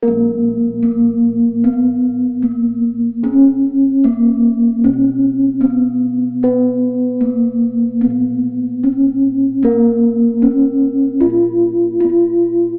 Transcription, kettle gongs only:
0.03 2.39 A#4 medium
0.08 4.82 A#1 medium
0.84 0.92 B3 soft
2.43 2.51 B3 soft
3.23 5.59 C#4 medium
4.05 4.13 B3 soft
4.84 7.20 B2 medium
5.66 5.74 B3 soft
6.44 8.80 B4 medium
7.24 7.32 B3 soft
8.05 10.40 A#2 medium
8.84 8.92 B3 soft
9.65 12.00 A#4 medium
10.43 10.51 B3 soft
11.26 12.78 A#2 medium
12.04 12.12 B3 soft

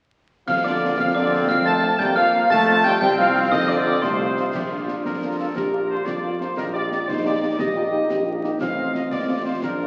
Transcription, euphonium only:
0.48 0.63 F3 medium
0.65 0.99 D3 medium
0.98 1.14 F3 loud
1.15 1.50 D3 medium
1.49 1.67 F3 loud
1.65 1.98 A3 loud
1.99 2.18 G3 loud
2.17 2.52 F3 loud
2.50 2.86 A3 loud
2.85 3.01 G3 loud
3.01 3.17 G3 loud
3.19 3.50 F3 loud
3.51 3.59 D#3 loud
3.69 4.01 D3 loud
4.02 4.50 C3 loud
4.54 5.51 D4 medium
5.55 6.07 G4 medium
6.05 7.07 F4 medium
7.08 7.55 D#4 medium
7.58 7.74 G4 medium
7.75 7.83 F4 medium
7.91 8.08 D#4 medium
8.09 8.25 G4 medium
8.25 8.44 F4 medium
8.43 8.60 D#4 medium
8.60 9.58 C4 medium
9.62 9.86 D4 medium

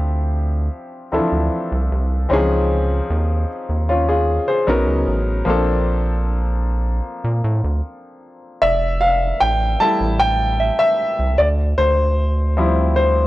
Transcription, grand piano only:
0.00 1.07 F3 medium
0.00 1.08 C4 medium
0.00 1.08 D4 medium
0.00 1.09 E4 medium
0.00 1.10 G4 medium
1.12 1.18 E3 soft
1.12 2.28 C4 soft
1.12 2.31 D4 soft
1.12 2.31 E4 soft
1.12 2.31 A4 medium
1.18 2.34 F3 medium
2.29 2.36 E3 medium
2.29 3.46 C4 medium
2.29 3.47 C#4 medium
2.29 3.47 D#4 medium
2.33 4.66 F3 medium
2.33 3.48 G#4 medium
3.89 4.08 C#4 medium
3.89 4.07 F4 medium
4.09 4.46 F4 medium
4.09 4.46 G#4 medium
4.48 4.86 G#4 medium
4.48 4.85 C5 medium
4.67 5.46 F#3 medium
4.67 5.46 B3 medium
4.67 5.47 C#4 medium
4.67 5.47 D#4 medium
4.67 5.47 A#4 medium
5.45 8.57 F3 medium
5.45 8.58 A#3 medium
5.45 8.59 C4 medium
5.45 8.59 D4 medium
5.50 8.60 A4 medium
8.62 9.03 E5 medium
9.01 9.42 F5 medium
9.40 9.81 G5 loud
9.80 10.95 G3 medium
9.80 10.95 A3 soft
9.80 10.96 E4 medium
9.80 10.21 A5 loud
10.19 10.81 G5 loud
10.79 11.34 E5 medium
11.38 11.47 D5 medium
11.78 12.95 C5 medium
12.57 13.26 F3 medium
12.57 13.26 G3 soft
12.57 13.26 C4 medium
12.57 13.26 E4 medium
12.96 13.05 C5 medium

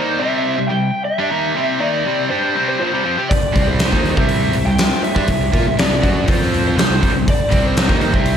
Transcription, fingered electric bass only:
3.56 3.90 C2 medium
3.92 4.15 D#2 medium
4.17 4.52 C2 medium
4.54 4.66 C2 medium
4.67 4.90 C2 medium
5.16 5.28 G2 medium
5.28 5.40 C2 medium
5.41 5.53 C2 medium
5.54 5.66 A#2 medium
5.67 5.78 C2 medium
5.79 5.90 C2 medium
5.90 6.02 C2 medium
6.03 6.27 F#2 medium
6.28 6.75 F2 medium
6.77 6.89 C2 medium
6.89 7.01 C2 medium
7.03 7.14 C2 medium
7.15 7.27 C2 medium
7.53 7.87 C2 loud
7.89 8.12 D#2 medium
8.14 8.37 C2 medium

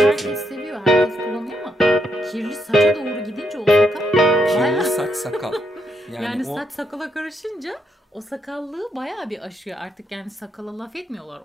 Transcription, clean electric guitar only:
0.86 1.02 F#4 medium
0.86 1.03 A#4 medium
0.86 1.03 D#5 medium
1.80 1.96 F#4 medium
1.80 1.96 A#4 medium
1.80 1.97 D#5 medium
2.04 muted clean electric guitar stroke soft
2.74 2.90 G#4 medium
2.74 2.90 C5 medium
2.74 2.90 D#5 medium
3.67 3.83 G#4 medium
3.67 3.84 C5 medium
3.67 3.84 D#5 medium
4.13 7.63 F#4 medium
4.13 7.66 A#4 medium
4.19 7.69 D#5 medium

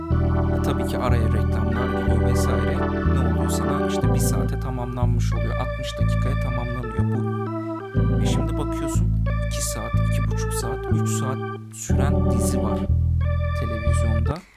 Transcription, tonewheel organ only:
0.00 1.06 E4 medium
0.11 4.00 G3 soft
0.11 4.00 D4 medium
0.11 4.00 F#4 medium
1.72 2.06 G4 medium
1.72 1.75 A#4 medium
1.76 2.07 B4 medium
2.10 2.39 G4 medium
2.10 2.41 B4 medium
2.42 2.71 G4 medium
2.42 2.73 B4 medium
2.75 3.04 E4 medium
2.75 3.05 A4 medium
3.05 3.36 E4 medium
3.05 3.37 A4 medium
3.40 3.70 E4 medium
3.40 3.71 A4 medium
3.70 4.98 G4 medium
4.02 4.46 C3 soft
4.02 4.47 G3 soft
4.02 4.47 B3 medium
5.32 5.35 C#5 medium
5.36 6.79 D5 loud
6.83 7.14 A4 medium
7.15 7.47 G4 medium
7.46 7.79 E4 medium
7.80 8.28 G4 medium
7.94 8.39 C3 medium
7.94 8.40 G3 soft
7.94 8.41 B3 medium
8.32 8.94 E4 medium
9.26 9.30 C#5 medium
9.26 10.25 D5 medium
10.31 10.61 A4 medium
10.62 10.91 G4 medium
10.88 10.92 F#4 medium
10.92 11.56 G4 medium
11.89 12.85 F#3 medium
11.89 12.85 G3 medium
11.89 12.85 D4 medium
13.21 13.24 C#5 medium
13.21 14.19 D5 medium
14.26 14.31 A4 medium

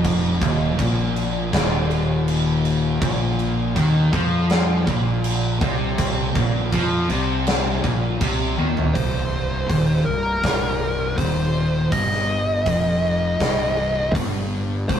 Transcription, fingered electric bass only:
0.00 0.38 F1 loud
0.42 0.76 D#1 loud
0.79 1.49 A#1 loud
1.53 2.98 D#1 loud
3.01 3.72 A#1 loud
3.76 4.10 D#2 loud
4.13 4.83 F2 loud
4.87 5.57 A#1 medium
5.61 6.31 C2 loud
6.36 6.70 A#1 medium
6.72 7.07 F2 loud
7.10 7.80 C2 loud
7.84 8.18 A#1 loud
8.21 8.55 C2 medium
8.58 8.93 D#2 loud
8.95 9.65 C1 medium
9.70 10.04 D#1 medium
10.07 10.41 C1 medium
10.44 11.14 C1 loud
11.18 11.88 D#1 loud
11.92 12.62 G1 medium
12.67 13.37 F1 medium
13.40 14.11 C1 loud
14.15 14.85 G1 loud
14.89 14.99 G#1 medium

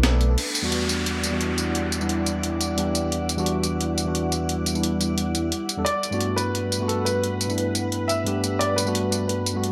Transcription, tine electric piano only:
0.03 0.36 A3 medium
0.03 0.37 B3 medium
0.03 0.37 D4 medium
0.03 0.37 A4 medium
0.62 1.29 E2 medium
0.62 1.30 G3 medium
0.62 1.30 B3 medium
0.62 1.31 D4 medium
0.62 1.31 F#4 medium
1.31 1.98 E2 medium
1.31 1.98 G3 medium
1.31 1.99 B3 medium
1.31 1.99 D4 medium
1.31 2.00 F#4 medium
1.99 2.75 E2 medium
1.99 2.75 G3 medium
1.99 2.76 B3 medium
1.99 2.76 D4 medium
1.99 2.76 E4 medium
2.76 3.35 E2 medium
2.76 3.36 G3 medium
2.76 3.36 B3 medium
2.76 3.36 D4 medium
2.76 3.37 G4 medium
3.37 4.04 E2 medium
3.37 4.04 G3 medium
3.37 4.04 B3 medium
3.37 4.05 D4 medium
3.37 4.05 F#4 loud
4.05 4.72 E2 medium
4.05 4.73 G3 medium
4.05 4.73 B3 medium
4.05 4.73 D4 medium
4.05 4.74 F#4 medium
4.74 5.49 E2 medium
4.74 5.50 G3 medium
4.74 5.50 B3 medium
4.74 5.50 D4 medium
4.74 5.51 E4 medium
5.77 5.82 E2 medium
5.77 5.82 G3 medium
5.77 5.82 B3 medium
5.77 5.82 D4 medium
5.77 5.83 A4 medium
6.11 6.78 G2 medium
6.11 6.78 A3 medium
6.11 6.79 B3 medium
6.11 6.79 D4 medium
6.11 6.79 F#4 loud
6.79 7.47 G2 medium
6.79 7.47 A3 medium
6.79 7.47 B3 medium
6.79 7.48 D4 medium
6.79 7.48 F#4 medium
7.48 8.24 G2 medium
7.48 8.24 A3 medium
7.48 8.24 B3 medium
7.48 8.25 D4 medium
7.48 8.25 E4 medium
8.25 8.84 G2 medium
8.25 8.84 A3 medium
8.25 8.85 B3 medium
8.25 8.85 D4 medium
8.25 8.85 G4 medium
8.85 9.52 G2 medium
8.85 9.53 A3 medium
8.85 9.53 B3 medium
8.85 9.53 D4 medium
8.85 9.54 F#4 loud
9.54 9.71 G2 medium
9.54 9.71 A3 medium
9.54 9.71 B3 medium
9.54 9.71 D4 medium
9.54 9.71 F#4 medium

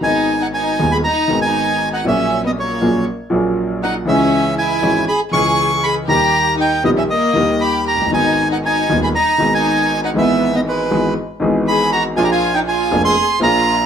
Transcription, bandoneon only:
0.03 0.42 G#5 medium
0.42 0.47 F#5 medium
0.54 0.93 G#5 medium
0.92 0.97 B5 medium
1.04 1.40 A#5 medium
1.42 1.89 G#5 medium
1.94 2.05 F#5 medium
2.08 2.42 E5 medium
2.46 2.51 D#5 medium
2.60 3.05 C#5 medium
3.83 3.94 F#5 medium
4.08 4.55 E5 medium
4.58 5.05 G#5 medium
5.09 5.20 B5 medium
5.33 5.85 C#6 medium
5.84 5.95 B5 medium
6.09 6.56 A#5 medium
6.61 6.84 G5 medium
6.85 6.91 D#5 medium
6.98 7.03 E5 medium
7.10 7.63 D#5 medium
7.61 7.85 B5 medium
7.88 8.11 A#5 medium
8.14 8.48 G#5 medium
8.52 8.58 F#5 medium
8.66 9.00 G#5 medium
9.04 9.09 B5 medium
9.15 9.54 A#5 medium
9.55 10.00 G#5 medium
10.05 10.10 F#5 medium
10.18 10.55 E5 medium
10.56 10.61 D#5 medium
10.68 11.14 B4 medium
11.68 11.91 B5 medium
11.93 12.04 A#5 medium
12.17 12.24 G#5 medium
12.24 12.31 A#5 medium
12.32 12.55 G#5 medium
12.54 12.60 G5 medium
12.68 13.02 G#5 medium
13.05 13.39 C6 loud
13.43 13.85 A#5 medium

